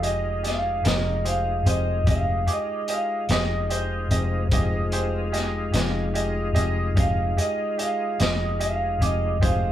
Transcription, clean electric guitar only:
0.07 0.44 D#5 medium
0.48 0.85 F5 medium
0.87 1.25 D#5 medium
1.29 1.66 F5 medium
1.69 2.07 D#5 medium
2.11 2.48 F5 medium
2.53 2.90 D#5 medium
2.94 3.31 F5 medium
3.33 3.71 D#5 medium
3.72 5.30 C5 medium
7.00 7.38 F5 medium
7.42 7.79 D#5 medium
7.83 8.20 F5 medium
8.22 8.60 D#5 medium
8.64 9.02 F5 medium
9.05 9.43 D#5 medium
9.46 9.71 F5 medium

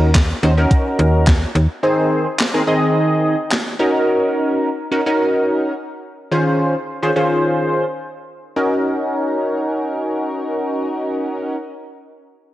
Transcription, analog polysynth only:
0.43 0.52 C#4 medium
0.43 0.52 D#4 medium
0.43 0.52 F#4 medium
0.43 0.52 C5 loud
0.57 1.25 C#4 medium
0.57 1.25 D#4 medium
0.57 1.25 F#4 medium
0.57 1.25 A#4 medium
1.83 2.26 D#3 medium
1.83 2.26 C4 medium
1.83 2.26 D#4 medium
1.83 2.26 G#4 medium
1.83 2.26 C5 loud
2.54 2.62 D#3 medium
2.54 2.62 C4 medium
2.54 2.62 D#4 medium
2.54 2.62 G#4 medium
2.54 2.62 A#4 loud
2.67 3.35 D#3 medium
2.67 3.35 C4 medium
2.67 3.36 D#4 medium
2.67 3.36 G#4 medium
2.67 3.36 D#5 loud
3.79 4.69 C#4 loud
3.79 4.69 D#4 medium
3.79 4.70 F#4 medium
3.79 4.70 A#4 loud
4.91 5.00 C#4 medium
4.91 5.00 D#4 medium
4.91 5.01 F#4 medium
4.91 5.01 A#4 loud
5.06 5.73 C#4 medium
5.06 5.73 D#4 medium
5.06 5.73 F#4 medium
5.06 5.73 A#4 loud
6.31 6.75 D#3 medium
6.31 6.75 C#4 medium
6.31 6.75 F4 medium
6.31 6.75 G#4 medium
6.31 6.75 C5 loud
7.03 7.11 D#3 medium
7.03 7.11 C#4 medium
7.03 7.11 F4 medium
7.03 7.11 G#4 medium
7.03 7.11 C5 loud
7.16 7.84 D#3 medium
7.16 7.84 C#4 medium
7.16 7.84 F4 medium
7.16 7.84 G#4 medium
7.16 7.84 C5 loud
8.56 11.56 C#4 medium
8.56 11.56 D#4 medium
8.56 11.56 F#4 medium
8.56 11.56 A#4 medium

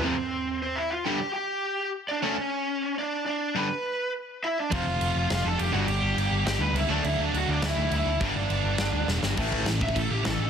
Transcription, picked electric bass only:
4.72 4.82 F1 medium
4.86 4.96 F1 medium
5.00 5.11 F1 medium
5.15 5.25 F1 medium
5.31 5.41 F1 medium
5.45 5.55 F1 loud
5.59 5.69 F1 medium
5.74 5.84 G1 medium
5.88 5.98 G1 medium
6.02 6.12 G1 medium
6.17 6.27 G1 medium
6.31 6.41 G1 medium
6.45 6.56 G1 medium
6.59 6.70 D2 medium
6.73 6.84 C#2 medium
6.89 6.99 D2 medium
7.04 7.14 D2 medium
7.18 7.29 D2 medium
7.33 7.43 D2 medium
7.48 7.58 D2 medium
7.62 7.72 D2 medium
7.77 7.87 D2 loud
7.91 8.01 D2 medium
8.06 8.16 D2 medium
8.21 8.31 G1 loud
8.35 8.45 G1 medium
8.50 8.60 G1 medium
8.64 8.74 G1 medium
8.78 8.89 G1 medium
8.93 9.03 D2 medium
9.07 9.18 E1 medium
9.22 9.33 G1 medium
9.37 9.51 A1 medium
9.53 9.65 A1 medium
9.65 9.80 A1 medium
9.82 9.95 A1 medium
9.96 10.09 A1 medium
10.10 10.24 A1 medium
10.25 10.38 A1 medium
10.39 10.49 A1 medium

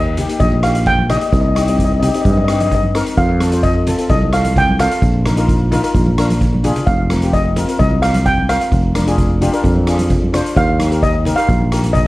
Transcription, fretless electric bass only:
0.00 0.25 D#2 loud
0.40 1.17 A#1 medium
1.33 2.09 C2 medium
2.25 3.02 G2 medium
3.17 3.94 F2 medium
4.10 4.86 C2 medium
5.02 5.79 A#1 loud
5.95 6.71 A#1 medium
6.87 7.63 F1 medium
7.80 8.56 C2 medium
8.72 9.48 F1 loud
9.64 10.40 F2 medium
10.56 11.33 D#2 loud
11.49 12.07 A#1 medium

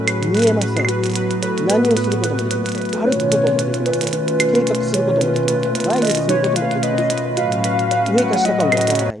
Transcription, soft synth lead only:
0.08 0.61 G#4 loud
0.62 0.90 G#4 medium
0.89 1.44 F#4 loud
1.43 2.78 A4 medium
3.05 3.82 C#5 loud
3.86 4.11 B4 medium
4.13 4.96 B4 medium
4.94 5.23 C#5 medium
5.21 6.04 B4 loud
6.02 6.28 D#5 medium
6.29 6.54 C#5 loud
6.56 6.84 F5 loud
6.83 7.25 D#5 loud
7.37 8.20 F5 loud
8.18 8.46 F#5 loud
8.45 9.00 D#5 loud
8.99 9.10 C#5 medium

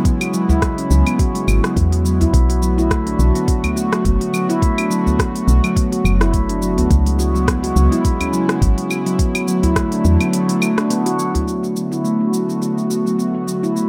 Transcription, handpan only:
0.05 0.19 B3 medium
0.21 0.28 F#4 medium
0.34 0.49 F#3 medium
0.49 0.61 E4 loud
0.62 0.76 G#3 medium
0.78 0.90 C#4 medium
0.91 1.05 F#3 medium
1.07 1.19 B3 medium
1.19 1.33 F#4 medium
1.35 1.47 G#3 medium
1.48 1.62 F#4 medium
1.63 1.76 F#3 medium
1.77 1.91 B3 medium
1.92 2.00 F#4 medium
2.05 2.20 F#3 medium
2.21 2.32 E4 loud
2.34 2.48 B3 medium
2.49 2.57 F#4 medium
2.62 2.77 F#3 medium
2.78 2.90 E4 loud
2.91 3.05 A3 medium
3.07 3.19 D4 medium
3.19 3.34 F#3 medium
3.35 3.47 B3 medium
3.48 3.62 F#4 medium
3.64 3.76 A3 medium
3.76 3.91 F#4 medium
3.92 4.04 F#3 medium
4.05 4.19 B3 medium
4.20 4.28 F#4 medium
4.33 4.48 F#3 medium
4.49 4.61 E4 loud
4.62 4.76 A3 medium
4.78 4.90 D4 medium
4.90 5.05 F#3 medium
5.06 5.18 B3 medium
5.19 5.33 F#4 medium
5.35 5.47 A3 medium
5.48 5.62 F#4 medium
5.64 5.76 F#3 medium
5.76 5.91 B3 medium
5.92 5.99 F#4 medium
6.05 6.20 F#3 medium
6.21 6.32 E4 loud
6.33 6.48 A3 medium
6.49 6.61 D4 medium
6.62 6.76 F#3 medium
6.78 6.90 B3 medium
6.90 7.05 F#4 medium
7.06 7.18 G#3 medium
7.19 7.33 F#4 medium
7.35 7.47 F#3 medium
7.47 7.62 B3 medium
7.63 7.71 F#4 medium
7.76 7.91 F#3 medium
7.92 8.03 E4 loud
8.04 8.19 G#3 medium
8.20 8.33 C#4 medium
8.33 8.48 F#3 medium
8.49 8.61 B3 medium
8.62 8.76 F#4 medium
8.77 8.90 G#3 medium
8.90 9.05 F#4 medium
9.06 9.18 F#3 medium
9.19 9.33 B3 medium
9.35 9.42 F#4 medium
9.48 9.63 F#3 medium
9.63 9.75 E4 loud
9.76 9.91 A3 medium
9.92 10.04 D4 medium
10.05 10.19 F#3 medium
10.21 10.33 B3 medium
10.33 10.48 F#4 medium
10.49 10.61 A3 medium
10.62 10.71 F#4 medium
10.78 10.90 D4 medium
10.90 11.05 B3 loud
11.06 11.18 F#4 loud
11.19 11.33 F#3 medium
11.35 11.42 F#4 medium
11.48 11.62 B3 medium
11.63 11.71 F#4 medium
11.76 11.91 F#3 medium
11.92 12.03 E4 medium
12.04 12.19 A3 medium
12.20 12.33 D4 medium
12.33 12.47 F#3 medium
12.49 12.61 B3 medium
12.62 12.76 F#4 medium
12.77 12.90 A3 medium
12.90 13.05 F#4 medium
13.06 13.18 F#3 medium
13.19 13.33 B3 medium
13.35 13.42 F#4 medium
13.47 13.63 F#3 medium
13.63 13.75 E4 medium
13.76 13.89 A3 medium

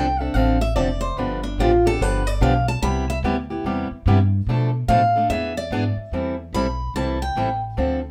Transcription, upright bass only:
0.00 0.34 C2 medium
0.35 0.75 A1 medium
0.75 1.16 F1 medium
1.17 1.57 G1 medium
1.58 1.98 A1 medium
1.99 2.39 G1 medium
2.41 2.81 B1 medium
2.82 3.22 C2 medium
3.23 3.63 D2 loud
3.64 3.89 E2 medium
3.91 muted upright bass stroke soft
4.06 4.46 G2 loud
4.47 4.87 B2 medium
4.88 5.28 A2 medium
5.29 5.70 E2 medium
5.71 5.95 G#2 medium
5.97 muted upright bass stroke soft
6.12 6.52 E2 medium
6.53 6.93 B1 medium
6.94 7.35 C2 medium
7.36 7.76 A1 medium
7.77 8.10 D2 medium

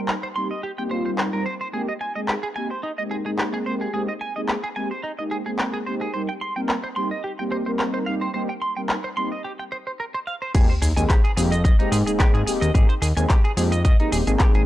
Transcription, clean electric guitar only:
0.08 0.13 A#4 medium
0.23 0.27 C5 medium
0.36 0.47 C6 medium
0.51 0.60 D#5 medium
0.63 0.71 G4 medium
0.78 0.82 G5 medium
0.91 1.02 C5 medium
1.06 1.10 C5 medium
1.18 1.23 C5 medium
1.33 1.43 A#4 medium
1.46 1.53 C5 medium
1.61 1.67 C5 medium
1.73 1.81 G#4 medium
1.88 1.92 D#5 medium
2.01 2.12 G#5 medium
2.15 2.20 D#5 medium
2.28 2.33 G4 medium
2.43 2.47 G#4 medium
2.56 2.67 G#5 medium
2.71 2.80 C5 medium
2.83 2.91 D#4 medium
2.98 3.02 D#5 medium
3.11 3.16 G#4 medium
3.26 3.30 G#4 medium
3.38 3.43 G4 medium
3.54 3.57 G#4 medium
3.66 3.74 C5 medium
3.81 3.91 G#4 medium
3.94 4.01 G#4 medium
4.08 4.12 D#5 medium
4.21 4.32 G#5 medium
4.36 4.40 D#5 medium
4.49 4.53 G4 medium
4.64 4.68 G#4 medium
4.76 4.87 G#5 medium
4.91 5.01 C5 medium
5.03 5.11 D#4 medium
5.19 5.23 D#5 medium
5.31 5.36 G#4 medium
5.46 5.50 G#4 medium
5.59 5.63 G4 medium
5.74 5.78 G#4 medium
5.86 5.94 C5 medium
6.01 6.11 G#4 medium
6.14 6.21 C5 medium
6.29 6.33 G5 medium
6.41 6.53 C6 medium
6.56 6.60 G5 medium
6.69 6.74 A#4 medium
6.84 6.88 C5 medium
6.96 7.08 C6 medium
7.11 7.21 D#5 medium
7.24 7.31 G4 medium
7.39 7.43 G5 medium
7.52 7.56 C5 medium
7.66 7.70 C5 medium
7.79 7.84 A#4 medium
7.94 7.98 C5 medium
8.06 8.14 F5 medium
8.21 8.31 C5 medium
8.34 8.42 C5 medium
8.49 8.53 G5 medium
8.62 8.73 C6 medium
8.76 8.80 G5 medium
8.89 8.94 A#4 medium
9.04 9.08 C5 medium
9.17 9.28 C6 medium
9.32 9.41 D#5 medium
9.44 9.52 G4 medium
9.59 9.63 G5 medium
9.72 9.76 C5 medium
9.87 9.91 C5 medium
10.00 10.04 A#4 medium
10.14 10.18 C5 medium
10.27 10.34 F5 medium
10.42 10.51 C5 medium
10.54 10.66 G#4 medium
10.69 10.73 C5 medium
10.82 10.86 G#4 loud
10.96 11.03 G#5 medium
11.09 11.21 G4 medium
11.24 11.31 G#4 loud
11.37 11.41 G#4 medium
11.52 11.61 D#5 medium
11.64 11.76 D#5 medium
11.79 11.89 D#4 medium
11.92 11.96 G#4 loud
12.06 12.11 G#4 medium
12.19 12.31 G4 medium
12.34 12.41 G#4 loud
12.46 12.51 G#4 medium
12.61 12.71 D#5 medium
12.74 12.86 G#4 medium
12.89 12.93 C5 medium
13.02 13.06 G#4 loud
13.17 13.23 G#5 medium
13.29 13.41 G4 medium
13.44 13.51 G#4 loud
13.57 13.62 G#4 medium
13.72 13.82 D#5 medium
13.85 13.96 D#5 medium
14.00 14.09 D#4 medium
14.12 14.17 G#4 loud
14.27 14.31 G#4 medium
14.40 14.51 G4 medium
14.55 14.61 G#4 loud

